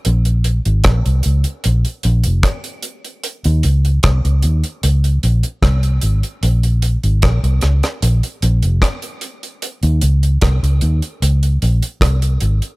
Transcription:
<<
  \new Staff \with { instrumentName = "Fingered electric bass" } { \clef bass \time 4/4 \key ees \dorian \tempo 4 = 75 bes,,8. aes,,16 bes,,16 c,16 des,16 r16 bes,,16 r16 bes,,16 f,,16 r4 | r16 ees,16 des,8 c,16 des,16 ees,16 r16 des,8 bes,,16 r16 c,8 aes,,16 r16 | bes,,8. aes,,16 bes,,16 c,16 des,16 r16 bes,,16 r16 bes,,16 f,,16 r4 | r16 ees,16 des,8 c,16 des,16 ees,16 r16 des,8 bes,,16 r16 c,8 aes,,16 r16 | }
  \new DrumStaff \with { instrumentName = "Drums" } \drummode { \time 4/4 hh16 hh16 hh16 hh16 <hh bd ss>16 hh16 hh16 hh16 hh16 hh16 hh16 hh16 <hh bd ss>16 hh16 hh16 hh16 | hh16 hh16 hh16 hh16 <hh bd ss>16 hh16 hh16 hh16 hh16 hh16 hh16 hh16 <hh bd ss>16 hh16 hh16 hh16 | hh16 hh16 hh16 hh16 <hh bd ss>16 hh16 <hh ss>16 <hh ss>16 hh16 hh16 hh16 hh16 <hh bd ss>16 hh16 hh16 hh16 | hh16 hh16 hh16 hh16 <hh bd ss>16 hh16 hh16 hh16 hh16 hh16 hh16 hh16 <hh bd ss>16 hh16 hh16 hh16 | }
>>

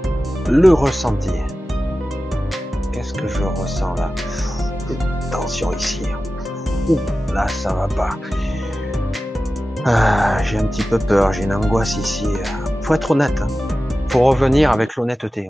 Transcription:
<<
  \new Staff \with { instrumentName = "Synth keys" } { \time 4/4 \key c \minor \tempo 4 = 145 c''8. d''16 ees''8 d''8 c''4 ees''8 r8 | ees''8. b'16 c''8 d''8 c''8 b'4 c''8 | d''8. ees''16 f''8 ees''8 d''4 f''8 r8 | f''8. c''16 d''8 ees''8 r8 d''4 c''8 |
c''8. d''16 ees''8 d''8 c''4 ees''8 r8 | ees''8. b'16 c''8 d''8 c''8 b'4 c''8 | d''8. ees''16 f''8 ees''8 d''4 f''8 r8 | f''8. c''16 d''8 ees''8 r8 d''4 c''8 |
c''8. d''16 ees''8 d''8 c''4 ees''8 r8 | }
  \new Staff \with { instrumentName = "String section" } { \time 4/4 \key c \minor << { <g ees'>1~ | <g ees'>1 | <aes f'>1~ | <aes f'>1 |
<g ees'>1~ | <g ees'>1 | <aes f'>1~ | <aes f'>1 |
<g ees'>1 | } \\ { c'1~ | c'1 | c''1~ | c''1 |
c'1~ | c'1 | c'1~ | c'1~ |
c'1 | } >> }
  \new Staff \with { instrumentName = "Grand piano" } { \clef bass \time 4/4 \key c \minor c8 ees8 g8 c'4. g8 ees8 | c8 ees8 g8 c'4. g8 ees8 | f,8 c8 f8 aes4. f8 c8 | f,8 c8 f8 aes4. f8 c8 |
c8 ees8 g8 c'4. g8 ees8 | c8 ees8 g8 c'4. g8 ees8 | f,8 c8 f8 aes4. f8 c8 | f,8 c8 f8 aes4. f8 c8 |
c8 ees8 g8 c'4. g8 ees8 | }
  \new Staff \with { instrumentName = "Analog polysynth" } { \clef bass \time 4/4 \key c \minor <c ees g>4 r2. | r1 | <aes, c f>4 r2. | r1 |
<c ees g>4 r2. | r1 | <aes, c f>4 r2. | r1 |
<c ees g>4 r2. | }
  \new Staff \with { instrumentName = "808-style bass" } { \clef bass \time 4/4 \key c \minor c,4 c8 c,4 g,8 c,8 r8 | c,4. g,8 r8 c,4 ees16 c,16 | f,,4 f,,8 f,,4 f,,8 f,,8 aes,,8 | f,,4. f,,8. aes,,16 f,,4 r8 |
c,4 c8 c,4 g,8 c,8 r8 | c,4. g,8 r8 c,4 ees16 c,16 | f,,4 f,,8 f,,4 f,,8 f,,8 aes,,8 | f,,4. f,,8. aes,,16 f,,4 r8 |
c,4 c8 c,4 g,8 c,8 r8 | }
  \new DrumStaff \with { instrumentName = "Drums" } \drummode { \time 4/4 <hh bd>8 hho8 <hh bd>8 <hh bd>8 <hc hh>8 <hh bd>8 <hh bd>8 hh8 | <hh bd>4 hh8 <hh bd>8 <hc hh>8 <hh bd>16 hh16 hh8 hh8 | <hh bd>8 hho8 <hh bd>8 <hh bd>8 <hc hh>8 <hh bd>8 <hh bd>8 hh8 | <hh bd>8 hho8 <hh ss>8 <hh bd>16 ss16 <hc hh>8 <hh bd>8 hh8 hh8 |
<cymc hh bd>8 hho8 <hh bd>8 <hh bd>8 <hc hh>8 <hh bd>8 <hh bd>8 hh8 | <hh bd>4 hh8 <hh bd>8 <hc hh>8 <hh bd>16 hh16 hh8 hh8 | <hh bd>8 hho8 <hh bd>8 <hh bd>8 <hc hh>8 <hh bd>8 <hh bd>8 hh8 | <hh bd>8 hho8 <hh ss>8 <hh bd>16 ss16 <hc hh>8 <hh bd>8 hh8 hh8 |
<hh bd>8 hho8 <hh bd>8 <hh bd>8 <hc hh>8 <hh bd>8 <hh bd>8 hh8 | }
>>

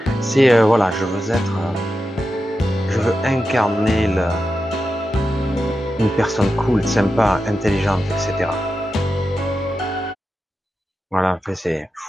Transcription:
<<
  \new Staff \with { instrumentName = "Tonewheel organ" } { \time 12/8 \key a \major \tempo 4. = 47 r2 r8 a'8 b'8 <dis'' e''>2~ <dis'' e''>8~ | <dis'' e''>8 b'8 a'8 g'8 <cis' e'>4 r8 e''4 b'8 cis''8 fis''8 | }
  \new Staff \with { instrumentName = "Tonewheel organ" } { \time 12/8 \key a \major <g b cis'>8 r1 r4. | <g b cis'>8 r4. <g b>8 r2. r8 | }
  \new Staff \with { instrumentName = "Upright piano" } { \time 12/8 \key a \major <cis' e' g' b'>8 <cis' e' g' b'>8 <cis' e' g' b'>8 <cis' e' g' b'>8 <cis' e' g' b'>8 <cis' e' g' cis''>8 <cis' e' g' b'>8 <cis' e' g' b'>8 <cis' e' g' cis''>8 <cis' e' g' b'>8 <cis' e' g' b'>8 <cis' e' g' b'>8 | <cis' e' g' b'>8 <cis' e' g' b'>8 <cis' e' g' b'>8 <cis' e' g' b'>8 <cis' e' g' cis''>8 <cis' e' g' b'>8 <cis' e' g' b'>8 <cis' e' g' b'>8 <cis' e' g' b'>8 <cis' e' g' b'>8 <cis' e' g' b'>8 <cis' e' g' a'>8 | }
  \new Staff \with { instrumentName = "French horn section" } { \time 12/8 \key a \major <a cis' g'>1.~ | <a cis' g'>1. | }
  \new Staff \with { instrumentName = "Fingered electric bass" } { \clef bass \time 12/8 \key a \major a,4. g,4. fis,4. e,4. | cis,4. a,,4. g,,4. fis,,4. | }
  \new DrumStaff \with { instrumentName = "Drums" } \drummode { \time 12/8 <bd cymr>8 cymr8 cymr8 <cymr sn>8 cymr8 <bd cymr>8 <bd cymr>8 cymr8 <cymr sn>8 <cymr sn>8 cymr8 <cymr sn>8 | <bd cymr>8 cymr8 cymr8 <cymr sn>8 cymr8 <bd cymr>8 <bd cymr>8 cymr8 cymr8 <cymr sn>8 cymr8 cymr8 | }
>>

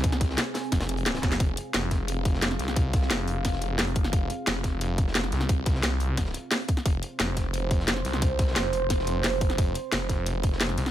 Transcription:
<<
  \new Staff \with { instrumentName = "Analog synth pad" } { \time 4/4 \key f \minor \tempo 4 = 176 << { aes''1 | f''1~ | f''1~ | f''1~ |
f''1 | c''1~ | c''1~ | c''1 | } \\ { <c' aes'>1~ | <c' aes'>1~ | <c' aes'>1~ | <c' aes'>1~ |
<c' aes'>1~ | <c' aes'>1~ | <c' aes'>1~ | <c' aes'>1 | } >> }
  \new Staff \with { instrumentName = "Detuned saw bass" } { \clef bass \time 4/4 \key f \minor c,4 r4 f,,4. f,,8 | f,,8 r8 f,,2~ f,,8 c,8~ | c,4 f,,2~ f,,8 ges,,8 | f,,8 r8 f,,2~ f,,8 c,8~ |
c,4 c,4. r4. | f,,8 r8 f,,2~ f,,8 c,8~ | c,4 f,,2~ f,,8 ges,,8 | f,,8 r8 f,,2~ f,,8 c,8 | }
  \new DrumStaff \with { instrumentName = "Drums" } \drummode { \time 4/4 <hh bd>16 sn16 <hh bd sn>16 sn16 <hh sn>8 <hh hho sn>16 hh16 <hh bd sn>16 <hh sn>16 hh16 hh16 <hh sn>16 <hh sn>16 <hh bd sn>16 <hh sn>16 | <hh bd>8 hh8 <hh sn>8 <hh bd sn>8 hh8 <hh bd>16 sn16 <hh sn>16 sn16 <hh sn>16 sn16 | <hh bd>8 <hh bd sn>16 sn16 <hh sn>8 <hh hho>8 <hh bd sn>16 sn16 hh8 <hh sn>16 hh16 <hh bd>16 sn16 | <hh bd>8 hh8 <hh sn>8 <hh bd sn>8 hh8 <hh bd>16 sn16 <hh sn>16 sn16 <hh sn>16 sn16 |
<hh bd>8 <hh bd sn>16 sn16 <hh sn>8 <hh hho>8 <hh bd sn>16 sn16 hh8 <hh sn>16 hh16 <hh bd>16 sn16 | <hh bd>8 hh8 <hh sn>8 <hh bd sn>8 hh8 <hh bd>16 sn16 <hh sn>16 sn16 <hh sn>16 sn16 | <hh bd>8 <hh bd sn>16 sn16 <hh sn>8 <hh hho>8 <hh bd sn>16 sn16 hh8 <hh sn>16 hh16 <hh bd>16 sn16 | <hh bd>8 hh8 <hh sn>8 <hh bd sn>8 hh8 <hh bd>16 sn16 <hh sn>16 sn16 <hh sn>16 sn16 | }
>>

